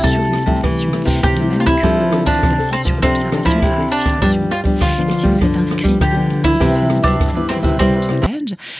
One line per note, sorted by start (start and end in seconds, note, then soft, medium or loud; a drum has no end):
0.00 0.13 C3 medium
0.00 0.61 C3 medium
0.00 0.44 G3 medium
0.00 0.60 A4 medium
0.00 kick medium
0.00 cross-stick medium
0.00 ride soft
0.04 0.44 A3 medium
0.04 0.44 E4 medium
0.33 cross-stick medium
0.33 ride soft
0.46 0.60 C3 medium
0.46 0.88 G3 medium
0.46 0.88 A3 medium
0.46 0.88 E4 medium
0.46 kick medium
0.46 ride soft
0.64 1.21 C3 medium
0.64 1.02 E3 medium
0.64 kick medium
0.64 cross-stick medium
0.64 ride soft
0.93 1.33 G3 medium
0.93 1.33 A3 medium
0.93 1.34 E4 medium
0.93 cross-stick medium
0.93 ride soft
1.06 1.20 C3 medium
1.06 kick medium
1.06 ride soft
1.23 1.74 C3 medium
1.23 1.80 C3 medium
1.23 1.60 G4 loud
1.23 kick medium
1.23 cross-stick medium
1.23 ride soft
1.39 1.79 G3 medium
1.39 1.79 A3 medium
1.39 1.79 E4 medium
1.53 ride soft
1.60 1.66 F4 medium
1.66 2.26 E4 medium
1.66 kick medium
1.66 cross-stick medium
1.66 ride medium
1.83 2.21 F3 medium
1.83 2.40 F3 medium
1.83 2.09 C4 medium
1.83 2.09 D4 medium
1.83 2.09 A4 medium
1.83 kick medium
1.83 cross-stick medium
1.83 ride soft
2.12 2.53 C4 medium
2.12 2.53 D4 medium
2.12 2.53 A4 medium
2.12 cross-stick medium
2.12 ride soft
2.26 2.52 F3 medium
2.26 2.69 D4 medium
2.26 kick medium
2.26 ride soft
2.43 2.99 C3 medium
2.43 kick medium
2.43 cross-stick medium
2.43 ride medium
2.58 2.98 C4 medium
2.58 2.98 D4 medium
2.58 2.99 A4 medium
2.72 2.81 C4 medium
2.72 cross-stick medium
2.72 ride soft
2.85 2.99 F3 medium
2.85 kick medium
2.85 ride soft
3.02 3.41 C3 medium
3.02 3.59 F3 medium
3.02 3.44 C4 medium
3.02 3.20 C4 medium
3.02 3.20 D4 medium
3.02 3.20 A4 medium
3.02 kick medium
3.02 cross-stick medium
3.02 ride medium
3.32 3.72 C4 medium
3.32 3.72 D4 medium
3.32 3.73 A4 medium
3.32 cross-stick medium
3.32 ride soft
3.45 3.59 F3 loud
3.45 3.88 E4 loud
3.45 kick medium
3.45 ride soft
3.62 4.19 C3 medium
3.62 4.13 C3 medium
3.62 kick medium
3.62 cross-stick medium
3.62 ride medium
3.78 4.17 C4 medium
3.78 4.18 D4 medium
3.78 4.18 A4 medium
3.91 4.21 D4 medium
3.91 ride soft
4.05 kick medium
4.05 cross-stick medium
4.05 ride soft
4.22 4.79 G2 medium
4.22 4.50 F3 medium
4.22 4.60 G3 medium
4.22 4.50 B3 medium
4.22 4.30 D4 medium
4.22 4.50 D4 medium
4.22 kick medium
4.22 cross-stick medium
4.22 ride soft
4.51 4.59 F4 medium
4.51 cross-stick medium
4.51 ride medium
4.64 4.91 F3 medium
4.64 4.90 G3 medium
4.64 4.92 B3 medium
4.64 4.92 D4 medium
4.64 kick medium
4.64 ride soft
4.81 5.39 D3 medium
4.81 5.37 F4 medium
4.81 kick medium
4.81 cross-stick medium
4.81 ride soft
4.98 5.37 F3 medium
4.98 5.37 B3 medium
4.98 5.38 D4 medium
5.11 cross-stick medium
5.11 ride soft
5.23 5.37 G3 medium
5.23 kick medium
5.23 ride soft
5.41 5.98 G2 medium
5.41 5.79 D3 medium
5.41 5.81 F3 medium
5.41 5.82 B3 medium
5.41 5.82 D4 medium
5.41 kick medium
5.41 cross-stick medium
5.41 ride soft
5.71 cross-stick medium
5.71 ride soft
5.84 6.11 F3 medium
5.84 5.97 G3 medium
5.84 6.11 B3 medium
5.84 6.11 D4 medium
5.84 kick medium
5.84 ride soft
6.01 6.52 D3 medium
6.01 6.58 D3 medium
6.01 6.44 G4 medium
6.01 kick medium
6.01 cross-stick medium
6.01 ride soft
6.16 6.56 F3 medium
6.16 6.56 B3 medium
6.16 6.56 D4 medium
6.30 ride soft
6.44 7.06 E4 medium
6.44 kick medium
6.44 cross-stick medium
6.44 ride medium
6.60 6.98 C3 medium
6.60 7.17 C3 medium
6.60 6.86 G3 medium
6.60 6.86 B3 soft
6.60 6.86 E4 medium
6.60 6.74 G4 medium
6.60 6.74 B4 medium
6.60 6.74 C5 medium
6.60 6.74 E5 medium
6.60 kick medium
6.60 cross-stick medium
6.60 ride soft
6.75 6.89 B4 soft
6.75 6.89 C5 soft
6.75 6.89 E5 soft
6.89 7.30 G3 medium
6.89 7.31 B3 medium
6.89 7.31 E4 medium
6.89 muted cavaquinho stroke soft
6.89 cross-stick medium
6.89 ride soft
7.02 7.29 C3 medium
7.02 7.48 D4 medium
7.02 7.33 B4 medium
7.02 7.34 C5 soft
7.02 7.33 E5 medium
7.02 kick medium
7.02 ride medium
7.20 7.77 G2 medium
7.20 kick medium
7.20 cross-stick medium
7.20 ride medium
7.36 7.61 G3 medium
7.36 7.61 B3 medium
7.36 7.61 E4 medium
7.36 7.49 B4 soft
7.36 7.49 C5 soft
7.36 7.49 E5 soft
7.49 7.57 C4 medium
7.49 7.63 G4 soft
7.49 7.63 B4 medium
7.49 7.63 C5 medium
7.49 7.62 E5 medium
7.49 cross-stick medium
7.49 ride soft
7.63 7.76 C3 medium
7.63 7.75 G3 medium
7.63 7.75 B3 medium
7.63 7.75 E4 medium
7.63 7.78 B4 medium
7.63 7.78 C5 medium
7.63 7.77 E5 medium
7.63 kick medium
7.63 ride medium
7.79 8.26 C3 medium
7.79 8.18 G3 medium
7.79 7.98 G3 medium
7.79 7.98 B3 medium
7.79 8.25 C4 medium
7.79 7.98 E4 medium
7.79 7.93 G4 medium
7.79 7.94 B4 medium
7.79 7.93 C5 medium
7.79 7.94 E5 medium
7.79 kick medium
7.79 cross-stick medium
7.79 ride medium
7.96 8.08 B4 soft
7.96 8.07 C5 soft
7.96 8.08 E5 soft
8.08 8.26 G3 medium
8.08 8.26 B3 medium
8.08 8.26 E4 medium
8.08 muted cavaquinho stroke soft
8.08 cross-stick medium
8.08 ride soft
8.22 8.26 C3 medium
8.22 8.26 E5 medium
8.22 kick medium
8.22 ride medium